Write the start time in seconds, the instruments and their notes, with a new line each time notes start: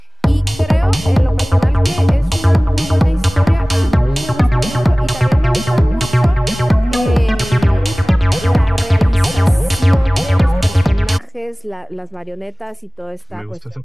0.24 acid bass F#2, kick
0.36 acid bass G2
0.47 acid bass A2, open hi-hat
0.59 acid bass F#2
0.70 acid bass F#3, kick
0.82 acid bass F#2
0.93 acid bass F#3, open hi-hat
1.05 acid bass F#2
1.16 acid bass F#2, kick
1.28 acid bass F#2
1.39 acid bass F#2, open hi-hat
1.52 acid bass F#2
1.62 acid bass F#2, kick
1.75 acid bass F#2
1.86 acid bass F#3, open hi-hat
1.98 acid bass F#2
2.09 acid bass A2, kick
2.21 acid bass F#3
2.32 acid bass F#2, open hi-hat
2.44 acid bass F#2
2.55 acid bass G2, kick
2.67 acid bass F#2
2.78 acid bass F#3, open hi-hat
2.90 acid bass F#2
3.01 acid bass E3, kick
3.13 acid bass F#3
3.24 acid bass F#2, open hi-hat
3.36 acid bass F#2
3.47 acid bass F#2, kick
3.59 acid bass F#2
3.70 acid bass F#2, open hi-hat
3.82 acid bass F#1
3.93 acid bass B2, kick
4.05 acid bass C#3
4.16 acid bass D3, open hi-hat
4.29 acid bass B2
4.39 acid bass B3, kick
4.52 acid bass B2
4.62 acid bass B3, open hi-hat
4.75 acid bass B2
4.86 acid bass B2, kick
4.98 acid bass B2
5.09 acid bass B2, open hi-hat
5.21 acid bass B2
5.32 acid bass B2, kick
5.44 acid bass B2
5.55 acid bass B3, open hi-hat
5.67 acid bass B2
5.78 acid bass D3, kick
5.90 acid bass B3
6.01 acid bass B2, open hi-hat
6.13 acid bass B2
6.24 acid bass C#3, kick
6.36 acid bass B2
6.47 acid bass B3, open hi-hat
6.59 acid bass B2
6.70 acid bass A3, kick
6.82 acid bass B3
6.93 acid bass B3, open hi-hat
7.05 acid bass B1
7.16 acid bass B2, kick
7.28 acid bass A3
7.39 acid bass B2, open hi-hat
7.52 acid bass B2
7.62 acid bass F#2, kick
7.75 acid bass G2
7.85 acid bass A2, open hi-hat
7.98 acid bass F#2
8.09 acid bass F#3, kick
8.21 acid bass F#2
8.32 acid bass F#3, open hi-hat
8.44 acid bass F#2
8.55 kick
8.67 acid bass F#2
8.78 acid bass F#2, open hi-hat
8.90 acid bass F#2
9.01 acid bass F#2, kick
9.13 acid bass F#2
9.24 acid bass F#3, open hi-hat
9.36 acid bass F#2
9.47 acid bass A2, kick
9.59 acid bass F#3
9.70 acid bass F#2, open hi-hat
9.82 acid bass F#2
9.93 acid bass G2, kick
10.05 acid bass F#2
10.16 acid bass F#3, open hi-hat
10.29 acid bass F#2
10.39 acid bass E3, kick
10.52 acid bass F#3
10.62 acid bass F#2, open hi-hat
10.75 acid bass F#2
10.86 acid bass F#2, kick
10.98 acid bass F#2
11.09 acid bass F#2, open hi-hat